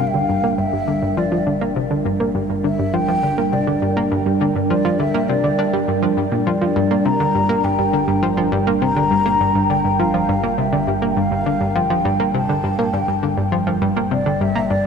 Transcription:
Already playing: synth drone G1, analog synth pad G3 D4 A#4 G5
0.06 flute E5
0.13 synth arpeggio sound D3, flute F5
0.29 synth arpeggio sound G2
0.44 synth arpeggio sound A#3
0.58 synth arpeggio sound G2, flute E5
0.73 synth arpeggio sound G2
0.88 synth arpeggio sound D3
1.02 synth arpeggio sound G2
1.17 synth arpeggio sound F3, flute D5
1.32 synth arpeggio sound F3
1.47 synth arpeggio sound D3
1.61 synth arpeggio sound A#3
1.76 synth arpeggio sound C3
1.91 synth arpeggio sound D3
2.05 synth arpeggio sound G2
2.20 synth arpeggio sound A#3
2.35 synth arpeggio sound G2
2.50 synth arpeggio sound G2
2.64 synth arpeggio sound D3, flute E5
2.79 synth arpeggio sound G2
2.94 synth arpeggio sound F3, flute G5
3.08 synth arpeggio sound F3
3.23 synth arpeggio sound D3
3.38 synth arpeggio sound A#3
3.52 synth arpeggio sound C3, flute D5
3.67 synth arpeggio sound D3
3.82 synth arpeggio sound G2
3.97 synth arpeggio sound A#3
4.12 synth arpeggio sound G2
4.26 synth arpeggio sound G2
4.41 synth arpeggio sound D3
4.55 synth arpeggio sound G2
4.70 synth arpeggio sound F3, flute D5
4.85 synth arpeggio sound F3
4.99 synth arpeggio sound D3, flute E5
5.14 synth arpeggio sound A#3
5.28 synth arpeggio sound C3, flute D5
5.44 synth arpeggio sound D3
5.59 synth arpeggio sound D4
5.73 synth arpeggio sound G3
5.88 synth arpeggio sound G2
6.03 synth arpeggio sound F3
6.17 synth arpeggio sound G2
6.32 synth arpeggio sound A#2
6.46 synth drone G1, synth arpeggio sound F3, flute D5
6.61 synth arpeggio sound F3
6.76 synth arpeggio sound G2
6.91 synth arpeggio sound A#3
7.05 synth arpeggio sound C3, flute A#5
7.20 synth arpeggio sound D3
7.35 synth arpeggio sound G2
7.49 synth arpeggio sound A#3
7.64 synth arpeggio sound G2, flute G5
7.79 synth arpeggio sound G2
7.93 synth arpeggio sound D3
8.08 synth arpeggio sound G2
8.23 synth arpeggio sound F3
8.37 synth arpeggio sound F3
8.52 synth arpeggio sound G2
8.67 synth arpeggio sound A#3
8.82 synth arpeggio sound C3, flute A#5
8.97 synth arpeggio sound D3
9.11 synth arpeggio sound G2
9.26 synth arpeggio sound A#3
9.41 synth arpeggio sound G2
9.55 synth arpeggio sound G2
9.70 synth arpeggio sound D3, flute G5
9.85 synth arpeggio sound G2
9.99 synth arpeggio sound F3, flute F5
10.14 synth arpeggio sound F3
10.29 synth arpeggio sound G2
10.43 synth arpeggio sound A#3
10.58 synth arpeggio sound C3, flute E5
10.73 synth arpeggio sound D3
10.87 synth arpeggio sound G2
11.02 synth arpeggio sound A#3
11.10 flute G5
11.16 synth arpeggio sound G2, flute F5
11.31 synth arpeggio sound G2
11.46 synth arpeggio sound D3
11.61 synth arpeggio sound G2
11.76 synth arpeggio sound F3, flute G5
11.90 synth arpeggio sound F3
12.05 synth arpeggio sound G2
12.20 synth arpeggio sound A#3
12.34 synth arpeggio sound C3, flute A5
12.49 synth arpeggio sound D3
12.64 synth arpeggio sound G2
12.79 synth arpeggio sound A#3
12.93 synth arpeggio sound G2, flute G5
13.08 synth arpeggio sound G2
13.23 synth arpeggio sound D3
13.37 synth arpeggio sound G2
13.52 synth arpeggio sound F3
13.67 synth arpeggio sound F3
13.82 synth arpeggio sound G2
13.97 synth arpeggio sound A#3
14.11 synth arpeggio sound C3, flute D5
14.26 synth arpeggio sound D3
14.41 synth arpeggio sound G2, flute E5
14.55 synth arpeggio sound A#3
14.70 synth arpeggio sound G2, flute D5

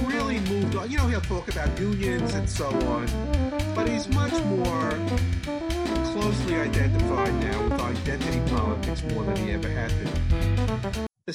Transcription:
0.08 muted upright bass stroke, snare, ride
0.13 trombone A#3
0.19 upright bass D2, kick, ride
0.24 trombone A3
0.36 snare
0.45 upright bass G2, kick, hi-hat pedal, ride
0.62 grand piano E3 F#3 A3 C4 E4, ride
0.71 upright bass F#2, kick, ride
0.97 upright bass E2, kick, hi-hat pedal, ride
1.23 upright bass B1, kick, ride
1.40 muted upright bass stroke
1.50 upright bass C2, kick, hi-hat pedal, ride
1.66 grand piano E3 G3 B3 D4 E4, kick, ride
1.76 upright bass B1, kick, ride
1.92 ride
2.02 upright bass A1, trombone B3, kick, hi-hat pedal, ride
2.19 grand piano E3 G3 B3 D4 E4, trombone A#3, ride
2.28 upright bass G1, trombone G3, kick, ride
2.44 kick
2.55 upright bass A1, kick, hi-hat pedal, ride
2.70 grand piano F3 A3 B3 D4 E4, trombone E4, ride
2.80 upright bass B1, kick, ride
2.85 trombone D4
2.97 trombone F3, muted upright bass stroke
3.06 upright bass C2, kick, hi-hat pedal, ride
3.11 trombone A3
3.25 trombone D4
3.33 upright bass E2, kick, ride
3.37 trombone C4
3.49 trombone D4, muted upright bass stroke
3.59 upright bass G2, kick, hi-hat pedal, ride
3.63 trombone D#4
3.75 grand piano G3 A3 B3 C4 E4, trombone E4, ride
3.85 upright bass A2, kick, ride
3.89 trombone D4
4.01 trombone G3, muted upright bass stroke
4.11 upright bass G2, kick, hi-hat pedal, ride
4.17 trombone B3
4.28 trombone E4, muted upright bass stroke, snare, ride
4.37 upright bass B2, kick, ride
4.43 trombone D4
4.57 trombone B3
4.64 upright bass A2, kick, hi-hat pedal, ride
4.70 trombone C4
4.80 grand piano F3 A3 B3 D4 E4, trombone D4, ride
4.91 upright bass G2, kick, ride
4.96 trombone E4
5.06 trombone B3, snare
5.16 upright bass F2, kick, hi-hat pedal, ride
5.33 kick, ride
5.43 upright bass E2, kick, ride
5.47 trombone D4
5.59 trombone E4, muted upright bass stroke
5.69 upright bass D2, kick, hi-hat pedal, ride
5.74 trombone F4
5.85 grand piano G3 A3 C4 D4 E4, trombone E4, snare, ride
5.95 upright bass C2, kick, ride
6.11 muted upright bass stroke
6.21 upright bass B1, grand piano G3 A3 C4 D4 E4, kick, hi-hat pedal, ride
6.30 snare
6.39 snare
6.47 upright bass A1, kick, ride
6.51 trombone E4
6.64 grand piano G3 A3 C4 D4 E4, trombone G3
6.73 upright bass G1, kick, hi-hat pedal, ride
6.78 trombone C4
6.91 trombone E4
6.99 upright bass D2, grand piano F3 A3 C4 D4 E4, kick, ride
7.03 trombone F4
7.17 trombone G4
7.25 upright bass C2, grand piano F3 A3 C4 D4 F4, kick, hi-hat pedal, ride
7.30 trombone F4
7.38 trombone E4, ride
7.46 trombone G4
7.51 upright bass C#2, kick, snare, ride
7.56 trombone G#4
7.67 trombone C#4, muted upright bass stroke, kick
7.78 upright bass F2, grand piano F3 G#3 B3 C#4 D#4, kick, hi-hat pedal, ride
7.94 snare
8.04 upright bass C2, grand piano E3 B3 C4 D4 G4, kick, ride
8.21 trombone E3, snare, ride
8.30 upright bass B1, hi-hat pedal
8.46 grand piano E3 B3 C4 D4 G4, trombone B3, snare, ride
8.56 upright bass E2, kick, ride
8.60 trombone A3
8.77 trombone G3
8.83 upright bass C2, kick, hi-hat pedal, ride
8.88 trombone E3
8.99 kick, ride
9.03 trombone D#3
9.09 upright bass B1, kick, ride
9.25 trombone G3
9.35 upright bass A1, trombone F#3, kick, hi-hat pedal, ride
9.51 trombone E3, muted upright bass stroke, kick
9.61 upright bass G1, trombone D#3, kick, ride
9.88 upright bass F#1, kick, hi-hat pedal, ride
10.02 grand piano E3 G3 B3 D4 E4, muted upright bass stroke, snare
10.14 upright bass E1, kick, ride
10.30 trombone E3, kick, crash
10.40 upright bass G1, hi-hat pedal
10.57 trombone B3, snare, ride
10.67 upright bass B1, trombone A3, kick, ride
10.76 upright bass G1
10.83 upright bass E1, trombone G3, ride
10.92 upright bass D2, trombone A3, kick, hi-hat pedal, ride

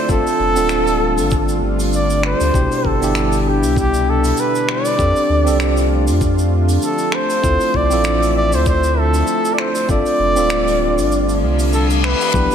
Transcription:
Already playing: analog synth pad D3 A3, tine electric piano C4 E4 F4 A4
0.08 sub bass G1, analog synth pad G3 D4 F4, tine electric piano C4 D4 F4 A4, muted trumpet A4, kick, shaker
0.27 open hi-hat, shaker
0.39 sub bass F1
0.55 sub bass D1, tine electric piano C4 D4 F4 A4, open hi-hat, shaker
0.69 finger snap, shaker
0.87 open hi-hat, shaker
1.18 sub bass G1, open hi-hat, shaker
1.31 kick, shaker
1.49 shaker
1.61 sub bass G1
1.80 open hi-hat, shaker
1.93 muted trumpet D5, shaker
2.10 open hi-hat, shaker
2.23 muted trumpet C5, finger snap
2.40 sub bass D2, open hi-hat, shaker
2.53 sub bass C2, tine electric piano B2 D4 E4 G4, analog synth pad B2 E4, kick, shaker
2.72 open hi-hat, shaker
2.85 sub bass G1, muted trumpet A4, kick
3.00 sub bass G1, tine electric piano B3 D4 E4 G4, open hi-hat, shaker
3.15 finger snap, shaker
3.32 open hi-hat, shaker
3.41 muted trumpet A4
3.48 muted trumpet G4
3.63 sub bass C2, open hi-hat, shaker
3.76 muted trumpet G4, kick, shaker
3.94 shaker
4.10 muted trumpet A4
4.24 open hi-hat, shaker
4.37 muted trumpet B4, shaker
4.55 shaker
4.69 muted trumpet D5, finger snap
4.85 open hi-hat, shaker
4.98 sub bass F2, analog synth pad F3 A3 F4, tine electric piano C4 D4 G4 A4, kick, shaker
5.16 open hi-hat, shaker
5.29 sub bass D2
5.45 sub bass C2, tine electric piano C4 D4 G4 A4, open hi-hat, shaker
5.60 finger snap, shaker
5.77 open hi-hat, shaker
6.07 sub bass F2, open hi-hat, shaker
6.21 kick, shaker
6.38 shaker
6.68 open hi-hat, shaker
6.82 muted trumpet A4, shaker
6.98 open hi-hat, shaker
7.12 muted trumpet C5, finger snap
7.30 open hi-hat, shaker
7.42 sub bass D2, tine electric piano C4 E4 F4 A4, analog synth pad E5, kick, shaker
7.60 open hi-hat, shaker
7.74 sub bass C2, muted trumpet D5, kick
7.90 sub bass A1, tine electric piano C4 E4 F4 A4, open hi-hat, shaker
8.04 finger snap, shaker
8.22 open hi-hat, shaker
8.37 muted trumpet D5
8.52 sub bass D2, muted trumpet C5, open hi-hat, shaker
8.66 muted trumpet C5, kick, shaker
8.83 shaker
8.99 muted trumpet A4
9.14 open hi-hat, shaker
9.27 shaker
9.45 shaker
9.54 muted trumpet D5
9.58 muted trumpet C5, finger snap
9.75 open hi-hat, shaker
9.88 sub bass G1, analog synth pad D3 G3 D4 F4, tine electric piano C4 D4 F4 A4, muted trumpet D5, kick, shaker
10.06 open hi-hat, shaker
10.19 sub bass F1
10.36 sub bass D1, tine electric piano C4 D4 F4 A4, open hi-hat, shaker
10.50 finger snap, shaker
10.67 open hi-hat, shaker
10.97 sub bass G1, open hi-hat, shaker
11.11 reverse cymbal, shaker
11.29 open hi-hat, shaker
11.42 sub bass C2
11.59 open hi-hat, shaker
11.73 muted trumpet A4, shaker
11.90 open hi-hat, shaker
12.04 muted trumpet B4, finger snap
12.21 open hi-hat, shaker
12.33 sub bass C2, analog synth pad B2 D4 E4, tine electric piano B3 D4 E4 G4, kick, high conga, shaker
12.51 open hi-hat, shaker

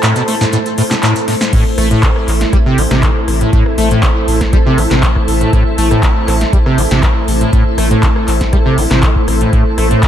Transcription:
Already playing: string machine A3 A4 C5 A5, ambient pad E4 C5 A5
0.03 acid bass A2, clap, closed hi-hat, shekere
0.16 acid bass B2, closed hi-hat, shekere
0.28 acid bass A3, open hi-hat
0.41 acid bass A2, snare, shekere
0.53 acid bass A2, closed hi-hat, shekere
0.66 closed hi-hat, shekere
0.78 acid bass A2, open hi-hat
0.91 acid bass C3, snare, clap, closed hi-hat, shekere
1.03 acid bass A2, clap, closed hi-hat, shekere
1.16 closed hi-hat, shekere
1.28 acid bass A2, snare, open hi-hat
1.41 snare, shekere
1.53 acid bass A2, string machine A3 A4 C5 E5, ambient pad E4, kick, closed hi-hat, crash
1.78 sub bass A1, acid bass A3, cross-stick, open hi-hat
1.91 acid bass A2, ambient pad C5, closed hi-hat
2.03 acid bass E3, kick, clap, closed hi-hat
2.16 cross-stick
2.23 ambient pad A5
2.28 sub bass A1, clap, open hi-hat
2.41 snare, closed hi-hat
2.53 acid bass G3, kick, cross-stick, closed hi-hat
2.66 acid bass C3
2.78 sub bass A1, acid bass E3, open hi-hat
2.91 sub bass A1, acid bass C3, cross-stick, snare, closed hi-hat
3.03 acid bass E3, kick, clap, closed hi-hat
3.28 sub bass A1, cross-stick, open hi-hat
3.41 acid bass A2, closed hi-hat
3.53 acid bass A2, kick, closed hi-hat
3.66 cross-stick
3.78 sub bass A1, acid bass A3, open hi-hat
3.91 acid bass A2, closed hi-hat
4.03 acid bass E3, kick, cross-stick, clap, closed hi-hat
4.28 sub bass A1, open hi-hat
4.41 kick, cross-stick, snare, closed hi-hat
4.53 acid bass G3, kick, closed hi-hat
4.66 acid bass C3
4.78 sub bass A1, acid bass E3, cross-stick, open hi-hat
4.91 sub bass A1, acid bass C3, snare, clap
5.03 acid bass E3, kick, clap, closed hi-hat
5.16 kick, cross-stick
5.28 sub bass A1, open hi-hat
5.41 acid bass A2, closed hi-hat
5.53 acid bass A2, kick, cross-stick, closed hi-hat
5.78 sub bass A1, acid bass A3, open hi-hat
5.91 acid bass A2, cross-stick, closed hi-hat
6.03 acid bass E3, kick, clap, closed hi-hat
6.28 sub bass A1, cross-stick, clap, open hi-hat
6.41 snare, closed hi-hat
6.53 acid bass G3, kick, closed hi-hat
6.66 acid bass C3, cross-stick
6.78 sub bass A1, acid bass E3, open hi-hat
6.91 sub bass A1, acid bass C3, snare, closed hi-hat
7.03 acid bass E3, kick, cross-stick, clap, closed hi-hat
7.28 sub bass A1, open hi-hat
7.41 acid bass A2, closed hi-hat
7.53 acid bass A2, kick, closed hi-hat
7.78 sub bass A1, acid bass A3, cross-stick, open hi-hat
7.91 acid bass A2, closed hi-hat
8.03 acid bass E3, kick, clap, closed hi-hat
8.16 cross-stick
8.28 sub bass A1, clap, open hi-hat
8.41 kick, snare, closed hi-hat
8.53 acid bass G3, kick, cross-stick, closed hi-hat
8.66 acid bass C3
8.78 sub bass A1, acid bass E3, open hi-hat
8.91 sub bass A1, acid bass C3, cross-stick, snare, clap
9.03 acid bass E3, kick, clap, closed hi-hat
9.16 kick
9.28 sub bass A1, cross-stick, open hi-hat
9.41 acid bass A2, closed hi-hat
9.53 acid bass A2, string machine A5, kick, closed hi-hat
9.78 sub bass A1, acid bass A3, cross-stick, open hi-hat
9.91 acid bass A2, closed hi-hat
10.03 acid bass E3, kick, clap, closed hi-hat

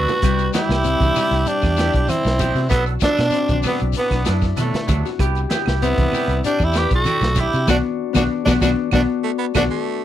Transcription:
Already playing: clean electric guitar F#3 B3 D4 A4, harp C4 D4 E4, tenor saxophone F#4, alto saxophone B4
0.08 harp F#4, snare, closed hi-hat, low conga, shekere
0.22 fingered electric bass C2, harp G3, clean electric guitar B3 E4 G4, kick, snare, closed hi-hat, high conga, claves, shekere
0.38 closed hi-hat, shekere
0.53 clean electric guitar B3 E4 G4, harp E4, tenor saxophone E4, alto saxophone G4, snare, closed hi-hat, high conga, shekere
0.69 fingered electric bass C2, clean electric guitar E4 G4, snare, claves, shekere
0.84 harp C4, snare, closed hi-hat, high conga, shekere
1.00 fingered electric bass C2, harp D4, kick, closed hi-hat, high conga, shekere
1.15 clean electric guitar B3 E4 G4, open hi-hat, low conga, claves, shekere
1.31 fingered electric bass C2, harp E4, snare, closed hi-hat, shekere
1.46 harp D4, tenor saxophone D4, alto saxophone G4, closed hi-hat, high conga, shekere
1.61 fingered electric bass E2, harp D4, kick, snare, claves, shekere
1.77 clean electric guitar B3 E4 G4, harp E4, snare, closed hi-hat, shekere
1.93 fingered electric bass B1, kick, closed hi-hat, shekere
2.08 tenor saxophone C4, alto saxophone E4, closed hi-hat, high conga, claves, shekere
2.24 fingered electric bass B1, snare, shekere
2.39 clean electric guitar B3 E4 G4, kick, closed hi-hat, high conga, low conga, shekere
2.55 fingered electric bass C3, harp F#4, snare, closed hi-hat, shekere
2.69 fingered electric bass B1, clean electric guitar F#3 B3 D4 A4, tenor saxophone B3, alto saxophone B3, harp F#4, kick, snare, closed hi-hat, claves, shekere
2.86 closed hi-hat, shekere
3.00 clean electric guitar F#3 B3 D4 A4, harp D4, tenor saxophone D4, alto saxophone D4, kick, snare, closed hi-hat, high conga, shekere
3.16 fingered electric bass B2, clean electric guitar B3 D4 A4, snare, closed hi-hat, claves, shekere
3.30 harp C4, snare, closed hi-hat, high conga, shekere
3.48 fingered electric bass B1, harp D4, kick, closed hi-hat, high conga, shekere
3.63 clean electric guitar F#3 B3 D4, alto saxophone B3, snare, open hi-hat, low conga, claves, shekere
3.67 tenor saxophone B3
3.79 fingered electric bass B1, harp E4, closed hi-hat, shekere
3.93 alto saxophone B3, harp D4, closed hi-hat, high conga, shekere
3.99 tenor saxophone B3
4.10 fingered electric bass B1, harp D4, kick, snare, closed hi-hat, claves, shekere
4.25 fingered electric bass F#2, clean electric guitar F#3 B3 D4 A4, harp E4, snare, closed hi-hat, shekere
4.41 kick, snare, shekere
4.56 fingered electric bass B2, clean electric guitar F#3 B3 D4 A4, alto saxophone A3, snare, closed hi-hat, high conga, claves, shekere
4.61 tenor saxophone A3
4.74 snare, closed hi-hat, low conga, shekere
4.87 fingered electric bass D2, clean electric guitar F#3 B3 D4 A4, kick, closed hi-hat, high conga, low conga, shekere
5.05 harp F#4, snare, closed hi-hat, shekere
5.19 fingered electric bass C2, clean electric guitar B3 E4 G4, harp G4, kick, closed hi-hat, high conga, claves, shekere
5.35 closed hi-hat, shekere
5.49 clean electric guitar B3 E4 G4, harp E4, snare, closed hi-hat, high conga, shekere
5.66 fingered electric bass C2, clean electric guitar E4 G4, snare, claves, shekere
5.82 tenor saxophone B3, harp C4, alto saxophone E4, snare, closed hi-hat, high conga, shekere
5.98 fingered electric bass C2, harp D4, kick, closed hi-hat, high conga, shekere
6.12 clean electric guitar E4 G4, muted fingered electric bass stroke, snare, open hi-hat, low conga, claves, shekere
6.28 fingered electric bass C2, harp E4, closed hi-hat, shekere
6.44 harp D4, tenor saxophone D4, alto saxophone G4, closed hi-hat, high conga, shekere
6.59 fingered electric bass E2, kick, claves, shekere
6.64 tenor saxophone E4, alto saxophone G4
6.73 clean electric guitar B3 E4 G4, harp E4, snare, closed hi-hat, shekere
6.78 tenor saxophone G4, alto saxophone B4
6.90 fingered electric bass B1, alto saxophone A4, kick, closed hi-hat, shekere
6.95 tenor saxophone F#4
7.05 clean electric guitar B3 E4 G4, closed hi-hat, high conga, claves, shekere
7.21 fingered electric bass B1, snare, low conga, shekere
7.35 clean electric guitar B3 E4 G4, kick, closed hi-hat, high conga, low conga, shekere
7.40 tenor saxophone E4, alto saxophone G4
7.52 fingered electric bass C3, harp F#4, closed hi-hat, shekere
7.67 fingered electric bass B1, harp B3 D4 F#4, clean electric guitar B3 D4 F#4, tenor saxophone D4, alto saxophone F#4, kick, snare, high conga, claves, shekere
8.13 fingered electric bass B1, harp B3 D4, clean electric guitar B3 D4 F#4, tenor saxophone D4, alto saxophone F#4, kick, snare, high conga, claves, shekere
8.18 harp F#4
8.45 fingered electric bass B1, harp B3 D4 F#4, clean electric guitar B3 D4 F#4, tenor saxophone D4, alto saxophone F#4, kick, snare, high conga, claves, shekere
8.60 fingered electric bass B1, clean electric guitar B3 D4 F#4, harp B3 D4 F#4, tenor saxophone D4, alto saxophone F#4, kick, snare, high conga, claves, shekere
8.91 fingered electric bass B1, clean electric guitar B3 D4 F#4, harp B3 D4 F#4, tenor saxophone D4, alto saxophone F#4, kick, snare, high conga, claves, shekere
9.24 baritone saxophone A3
9.38 baritone saxophone B3
9.54 fingered electric bass B1, baritone saxophone A3, harp B3 D4 F#4, clean electric guitar B3 D4 F#4, tenor saxophone D4, alto saxophone F#4, kick, snare, high conga, claves, shekere
9.70 baritone saxophone A3

